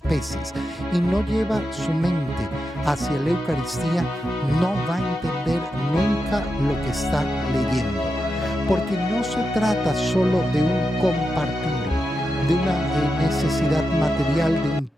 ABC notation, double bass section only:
X:1
M:12/8
L:1/8
Q:3/8=81
K:C#m
V:1 name="Double bass section" clef=bass
C,, C,, C,, C,, C,, C,, C,, C,, C,, C,, C,, C,, | B,,, B,,, B,,, B,,, B,,, B,,, B,,, B,,, B,,, B,,, B,,, B,,, | C,,12 | B,,,12 |
C,,12 |]